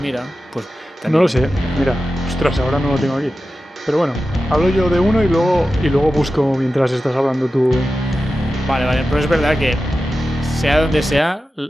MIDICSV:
0, 0, Header, 1, 6, 480
1, 0, Start_track
1, 0, Key_signature, -3, "minor"
1, 0, Tempo, 795756
1, 825, Time_signature, 4, 2, 24, 8
1, 6751, End_track
2, 0, Start_track
2, 0, Title_t, "Distorted electric guitar"
2, 0, Program_c, 0, 30
2, 819, Note_on_c, 0, 36, 55
2, 823, Note_on_c, 0, 43, 77
2, 941, Note_off_c, 0, 36, 0
2, 943, Note_on_c, 0, 41, 86
2, 944, Note_off_c, 0, 43, 0
2, 949, Note_on_c, 0, 53, 110
2, 950, Note_on_c, 0, 48, 97
2, 1537, Note_off_c, 0, 41, 0
2, 1537, Note_off_c, 0, 48, 0
2, 1539, Note_on_c, 0, 36, 86
2, 1540, Note_off_c, 0, 53, 0
2, 1541, Note_on_c, 0, 43, 80
2, 1544, Note_on_c, 0, 48, 97
2, 1775, Note_off_c, 0, 36, 0
2, 1776, Note_off_c, 0, 43, 0
2, 1778, Note_off_c, 0, 48, 0
2, 2502, Note_on_c, 0, 36, 65
2, 2505, Note_on_c, 0, 43, 77
2, 2612, Note_off_c, 0, 36, 0
2, 2615, Note_on_c, 0, 39, 86
2, 2619, Note_off_c, 0, 43, 0
2, 2621, Note_on_c, 0, 46, 86
2, 2732, Note_off_c, 0, 39, 0
2, 2734, Note_on_c, 0, 36, 97
2, 2735, Note_off_c, 0, 46, 0
2, 2737, Note_on_c, 0, 43, 97
2, 2738, Note_on_c, 0, 48, 104
2, 3213, Note_off_c, 0, 36, 0
2, 3215, Note_off_c, 0, 43, 0
2, 3215, Note_off_c, 0, 48, 0
2, 3342, Note_on_c, 0, 43, 67
2, 3343, Note_on_c, 0, 36, 58
2, 3450, Note_off_c, 0, 43, 0
2, 3455, Note_off_c, 0, 36, 0
2, 3457, Note_on_c, 0, 43, 92
2, 3461, Note_on_c, 0, 50, 102
2, 3575, Note_off_c, 0, 43, 0
2, 3576, Note_off_c, 0, 50, 0
2, 3578, Note_on_c, 0, 36, 60
2, 3582, Note_on_c, 0, 43, 66
2, 3774, Note_off_c, 0, 36, 0
2, 3776, Note_off_c, 0, 43, 0
2, 4653, Note_on_c, 0, 48, 86
2, 4658, Note_on_c, 0, 55, 96
2, 4660, Note_on_c, 0, 60, 95
2, 4892, Note_off_c, 0, 48, 0
2, 4894, Note_on_c, 0, 36, 84
2, 4895, Note_off_c, 0, 55, 0
2, 4896, Note_off_c, 0, 60, 0
2, 4901, Note_on_c, 0, 43, 88
2, 5013, Note_off_c, 0, 36, 0
2, 5016, Note_on_c, 0, 38, 78
2, 5017, Note_off_c, 0, 43, 0
2, 5025, Note_on_c, 0, 45, 91
2, 5131, Note_off_c, 0, 38, 0
2, 5133, Note_on_c, 0, 36, 85
2, 5134, Note_off_c, 0, 45, 0
2, 5137, Note_on_c, 0, 43, 102
2, 5142, Note_on_c, 0, 48, 111
2, 5373, Note_off_c, 0, 36, 0
2, 5374, Note_off_c, 0, 43, 0
2, 5376, Note_on_c, 0, 39, 92
2, 5377, Note_off_c, 0, 48, 0
2, 5382, Note_on_c, 0, 46, 96
2, 5494, Note_off_c, 0, 39, 0
2, 5497, Note_off_c, 0, 46, 0
2, 5502, Note_on_c, 0, 36, 85
2, 5506, Note_on_c, 0, 43, 84
2, 5614, Note_off_c, 0, 36, 0
2, 5617, Note_on_c, 0, 38, 88
2, 5618, Note_off_c, 0, 43, 0
2, 5621, Note_on_c, 0, 45, 92
2, 5624, Note_on_c, 0, 50, 100
2, 5850, Note_off_c, 0, 38, 0
2, 5853, Note_on_c, 0, 36, 101
2, 5855, Note_off_c, 0, 45, 0
2, 5858, Note_off_c, 0, 50, 0
2, 5858, Note_on_c, 0, 43, 99
2, 5972, Note_off_c, 0, 36, 0
2, 5975, Note_off_c, 0, 43, 0
2, 5975, Note_on_c, 0, 38, 95
2, 5981, Note_on_c, 0, 45, 103
2, 6094, Note_off_c, 0, 38, 0
2, 6097, Note_off_c, 0, 45, 0
2, 6098, Note_on_c, 0, 39, 84
2, 6101, Note_on_c, 0, 46, 106
2, 6105, Note_on_c, 0, 51, 109
2, 6452, Note_off_c, 0, 39, 0
2, 6454, Note_on_c, 0, 41, 88
2, 6455, Note_off_c, 0, 46, 0
2, 6458, Note_on_c, 0, 48, 106
2, 6459, Note_off_c, 0, 51, 0
2, 6573, Note_off_c, 0, 41, 0
2, 6575, Note_off_c, 0, 48, 0
2, 6576, Note_on_c, 0, 36, 89
2, 6582, Note_on_c, 0, 43, 104
2, 6582, Note_on_c, 0, 48, 99
2, 6751, Note_off_c, 0, 36, 0
2, 6751, Note_off_c, 0, 43, 0
2, 6751, Note_off_c, 0, 48, 0
2, 6751, End_track
3, 0, Start_track
3, 0, Title_t, "Fingered electric bass"
3, 0, Program_c, 1, 33
3, 830, Note_on_c, 1, 24, 75
3, 940, Note_off_c, 1, 24, 0
3, 947, Note_on_c, 1, 29, 87
3, 1522, Note_off_c, 1, 29, 0
3, 1544, Note_on_c, 1, 24, 91
3, 1768, Note_off_c, 1, 24, 0
3, 2513, Note_on_c, 1, 24, 76
3, 2617, Note_off_c, 1, 24, 0
3, 2621, Note_on_c, 1, 27, 99
3, 2735, Note_off_c, 1, 27, 0
3, 2744, Note_on_c, 1, 24, 91
3, 3201, Note_off_c, 1, 24, 0
3, 3350, Note_on_c, 1, 24, 78
3, 3460, Note_off_c, 1, 24, 0
3, 3465, Note_on_c, 1, 31, 91
3, 3577, Note_off_c, 1, 31, 0
3, 3591, Note_on_c, 1, 24, 85
3, 3812, Note_off_c, 1, 24, 0
3, 4663, Note_on_c, 1, 36, 96
3, 4888, Note_off_c, 1, 36, 0
3, 4903, Note_on_c, 1, 24, 88
3, 5016, Note_off_c, 1, 24, 0
3, 5024, Note_on_c, 1, 26, 97
3, 5136, Note_off_c, 1, 26, 0
3, 5140, Note_on_c, 1, 24, 83
3, 5366, Note_off_c, 1, 24, 0
3, 5387, Note_on_c, 1, 27, 90
3, 5498, Note_off_c, 1, 27, 0
3, 5508, Note_on_c, 1, 24, 90
3, 5619, Note_off_c, 1, 24, 0
3, 5628, Note_on_c, 1, 26, 93
3, 5850, Note_off_c, 1, 26, 0
3, 5869, Note_on_c, 1, 24, 106
3, 5979, Note_off_c, 1, 24, 0
3, 5984, Note_on_c, 1, 26, 97
3, 6097, Note_off_c, 1, 26, 0
3, 6102, Note_on_c, 1, 27, 95
3, 6440, Note_off_c, 1, 27, 0
3, 6471, Note_on_c, 1, 29, 96
3, 6581, Note_off_c, 1, 29, 0
3, 6587, Note_on_c, 1, 24, 92
3, 6751, Note_off_c, 1, 24, 0
3, 6751, End_track
4, 0, Start_track
4, 0, Title_t, "Muted distorted electric guitar strokes"
4, 3224, Note_on_c, 9, 29, 59
4, 3284, Note_off_c, 9, 29, 0
4, 6751, End_track
5, 0, Start_track
5, 0, Title_t, "Muted fingered electric bass strokes"
5, 3237, Note_on_c, 9, 29, 38
5, 3297, Note_off_c, 9, 29, 0
5, 6751, End_track
6, 0, Start_track
6, 0, Title_t, "Drums"
6, 103, Note_on_c, 9, 49, 57
6, 163, Note_off_c, 9, 49, 0
6, 348, Note_on_c, 9, 49, 76
6, 408, Note_off_c, 9, 49, 0
6, 585, Note_on_c, 9, 49, 53
6, 645, Note_off_c, 9, 49, 0
6, 824, Note_on_c, 9, 49, 74
6, 827, Note_on_c, 9, 36, 90
6, 884, Note_off_c, 9, 49, 0
6, 887, Note_off_c, 9, 36, 0
6, 945, Note_on_c, 9, 36, 109
6, 1006, Note_off_c, 9, 36, 0
6, 1064, Note_on_c, 9, 49, 63
6, 1124, Note_off_c, 9, 49, 0
6, 1306, Note_on_c, 9, 49, 81
6, 1366, Note_off_c, 9, 49, 0
6, 1547, Note_on_c, 9, 36, 103
6, 1547, Note_on_c, 9, 49, 61
6, 1607, Note_off_c, 9, 49, 0
6, 1608, Note_off_c, 9, 36, 0
6, 1788, Note_on_c, 9, 49, 81
6, 1804, Note_on_c, 9, 38, 106
6, 1848, Note_off_c, 9, 49, 0
6, 1864, Note_off_c, 9, 38, 0
6, 2032, Note_on_c, 9, 49, 63
6, 2093, Note_off_c, 9, 49, 0
6, 2267, Note_on_c, 9, 49, 80
6, 2327, Note_off_c, 9, 49, 0
6, 2503, Note_on_c, 9, 49, 55
6, 2563, Note_off_c, 9, 49, 0
6, 2624, Note_on_c, 9, 36, 97
6, 2685, Note_off_c, 9, 36, 0
6, 2738, Note_on_c, 9, 49, 80
6, 2744, Note_on_c, 9, 36, 108
6, 2798, Note_off_c, 9, 49, 0
6, 2804, Note_off_c, 9, 36, 0
6, 2979, Note_on_c, 9, 49, 60
6, 3039, Note_off_c, 9, 49, 0
6, 3220, Note_on_c, 9, 49, 79
6, 3280, Note_off_c, 9, 49, 0
6, 3462, Note_on_c, 9, 49, 60
6, 3463, Note_on_c, 9, 36, 114
6, 3523, Note_off_c, 9, 36, 0
6, 3523, Note_off_c, 9, 49, 0
6, 3703, Note_on_c, 9, 49, 73
6, 3719, Note_on_c, 9, 38, 111
6, 3763, Note_off_c, 9, 49, 0
6, 3779, Note_off_c, 9, 38, 0
6, 3944, Note_on_c, 9, 49, 52
6, 4005, Note_off_c, 9, 49, 0
6, 4182, Note_on_c, 9, 49, 77
6, 4243, Note_off_c, 9, 49, 0
6, 4427, Note_on_c, 9, 49, 54
6, 4487, Note_off_c, 9, 49, 0
6, 4663, Note_on_c, 9, 36, 97
6, 4664, Note_on_c, 9, 49, 81
6, 4723, Note_off_c, 9, 36, 0
6, 4724, Note_off_c, 9, 49, 0
6, 4904, Note_on_c, 9, 36, 118
6, 4908, Note_on_c, 9, 49, 61
6, 4964, Note_off_c, 9, 36, 0
6, 4968, Note_off_c, 9, 49, 0
6, 5151, Note_on_c, 9, 49, 79
6, 5211, Note_off_c, 9, 49, 0
6, 5386, Note_on_c, 9, 36, 113
6, 5393, Note_on_c, 9, 49, 64
6, 5447, Note_off_c, 9, 36, 0
6, 5453, Note_off_c, 9, 49, 0
6, 5506, Note_on_c, 9, 36, 109
6, 5525, Note_on_c, 9, 38, 34
6, 5566, Note_off_c, 9, 36, 0
6, 5586, Note_off_c, 9, 38, 0
6, 5623, Note_on_c, 9, 49, 83
6, 5639, Note_on_c, 9, 38, 102
6, 5683, Note_off_c, 9, 49, 0
6, 5700, Note_off_c, 9, 38, 0
6, 5866, Note_on_c, 9, 36, 102
6, 5867, Note_on_c, 9, 49, 60
6, 5927, Note_off_c, 9, 36, 0
6, 5927, Note_off_c, 9, 49, 0
6, 5988, Note_on_c, 9, 36, 111
6, 6048, Note_off_c, 9, 36, 0
6, 6103, Note_on_c, 9, 49, 84
6, 6163, Note_off_c, 9, 49, 0
6, 6350, Note_on_c, 9, 49, 57
6, 6410, Note_off_c, 9, 49, 0
6, 6468, Note_on_c, 9, 36, 99
6, 6529, Note_off_c, 9, 36, 0
6, 6587, Note_on_c, 9, 36, 104
6, 6588, Note_on_c, 9, 49, 85
6, 6647, Note_off_c, 9, 36, 0
6, 6648, Note_off_c, 9, 49, 0
6, 6751, End_track
0, 0, End_of_file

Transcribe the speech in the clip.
mira, pues No lo sé. encaja. Mira, ostras, ahora no lo tengo aquí. Pero bueno, hablo yo de uno y luego, y luego busco mientras estás hablando tú. Vale, vale, pero es verdad que sea donde sea,